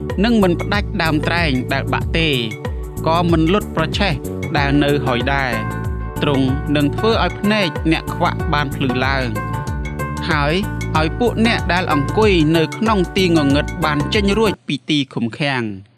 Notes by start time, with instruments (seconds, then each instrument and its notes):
Already playing: fretless electric bass D2, analog synth pad D3 D4 F#4 A4, singing bowl F#4
0.10 kick, cross-stick, shaker
0.27 darbuka ka, shaker
0.41 fretless electric bass A1, shaker
0.60 darbuka ka, claves, shaker
0.74 kick, shaker
1.05 fretless electric bass A1, shaker
1.23 cross-stick, shaker
1.37 kick, shaker
1.55 claves, shaker
1.69 shaker
1.88 darbuka dum, shaker
2.01 kick, shaker
2.20 darbuka tek
2.33 darbuka dum, shaker
2.51 claves, shaker
2.65 kick, cross-stick, shaker
2.83 darbuka ka, shaker
2.97 fretless electric bass A1, shaker
3.15 darbuka ka, shaker
3.29 kick, darbuka ka, shaker
3.47 claves, shaker
3.61 fretless electric bass D2, darbuka tek, shaker
3.79 fretless electric bass C2, cross-stick, darbuka ka, shaker
3.93 kick, shaker
4.11 shaker
4.24 fretless electric bass F#2, shaker
4.43 darbuka tek, darbuka dum, claves, shaker
4.56 fretless electric bass D2, kora F#4, kick, shaker
4.74 darbuka tek
4.89 darbuka dum, shaker
5.06 kora F#4, shaker
5.20 kora D4, kick, cross-stick, shaker
5.39 darbuka ka, claves, shaker
5.52 fretless electric bass A1, kora C5, shaker
5.70 kora D4, darbuka ka, shaker
5.84 kick, shaker
6.16 fretless electric bass A1, kora D4, shaker
6.34 cross-stick, claves, shaker
6.48 kora F#4, kick, shaker
6.67 shaker
6.80 shaker
6.98 kora F#4, darbuka dum, shaker
7.12 kora D4, kick, shaker
7.30 darbuka tek, claves
7.44 kora C5, darbuka dum, shaker
7.62 kora D4, shaker
7.76 kick, cross-stick, shaker
7.94 darbuka ka, shaker
8.07 fretless electric bass A1, kora D4, shaker
8.25 darbuka ka, claves, shaker
8.39 kora F#4, kick, darbuka ka, shaker
8.58 shaker
8.71 fretless electric bass A1, darbuka tek, shaker
8.89 kora F#4, cross-stick, darbuka ka, shaker
9.03 kora D4, kick, shaker
9.21 claves, shaker
9.35 kora C5, shaker
9.53 kora D4, darbuka tek, darbuka dum, shaker
9.67 fretless electric bass D2, kora D4, kick, closed hi-hat, shaker
9.85 darbuka tek, claves
9.99 kora C5, darbuka dum, shaker
10.17 kora D4, closed hi-hat, shaker
10.31 kick, cross-stick, closed hi-hat, shaker
10.49 darbuka ka, shaker
10.63 fretless electric bass A1, kora D4, shaker
10.81 closed hi-hat, darbuka ka, claves, shaker
10.95 kora F#4, kick, closed hi-hat, shaker
11.26 fretless electric bass A1, shaker
11.45 kora F#4, cross-stick, closed hi-hat, shaker
11.58 kora D4, kick, closed hi-hat, shaker
11.77 closed hi-hat, claves, shaker
11.91 kora C5, shaker
12.08 kora D4, closed hi-hat, darbuka dum, shaker
12.22 kick, closed hi-hat, shaker
12.40 closed hi-hat, darbuka tek
12.54 kora D4, darbuka dum, shaker
12.72 closed hi-hat, claves, shaker
12.86 kora F#4, kick, cross-stick, closed hi-hat, shaker
13.04 closed hi-hat, darbuka ka, shaker
13.18 fretless electric bass A1, shaker
13.36 kora F#4, closed hi-hat, darbuka ka, shaker
13.50 kora D4, kick, closed hi-hat, darbuka ka, shaker
13.68 closed hi-hat, claves, shaker
13.81 fretless electric bass D2, kora C5, darbuka tek, shaker
14.00 fretless electric bass C2, kora D4, cross-stick, closed hi-hat, darbuka ka, shaker
14.14 kick, closed hi-hat, shaker
14.32 closed hi-hat, shaker
14.46 fretless electric bass F#2, kora D4, shaker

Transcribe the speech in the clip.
នឹងមិនផ្ដាច់ដើមត្រែងដែលបាក់ទេក៏មិនលុតប្រឆេះដែលនៅហុយដែរទ្រង់នឹងធ្វើឲ្យភ្នែកអ្នកខ្វាក់បានភ្លឺឡើងហើយឲ្យពួកអ្នកដែលអង្គុយនៅក្នុងទីងងឹតបានចេញរួចពីទីឃុំឃាំង